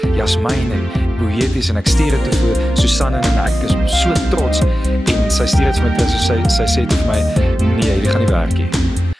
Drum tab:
CC |--------|x-------|--------|--------|
HH |--------|xxxxxxxo|xxxxxxxo|xxxxxxxo|
CP |--------|------x-|------x-|------x-|
SD |--o---o-|--o---o-|--o---o-|--o---o-|
BD |o-o-o-o-|o-o-o-o-|o-o-o-o-|o-o-o-o-|

CC |--------|
HH |xxxxxxxx|
CP |------x-|
SD |--o---o-|
BD |o-o-o-o-|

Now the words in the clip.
Jasmyn en poëties en ek stuur dit toe vir Susanne en ek is so trots en sy stuur dit vir my terug so sy sy sê toe vir my nee, hierdie gaan nie werk nie.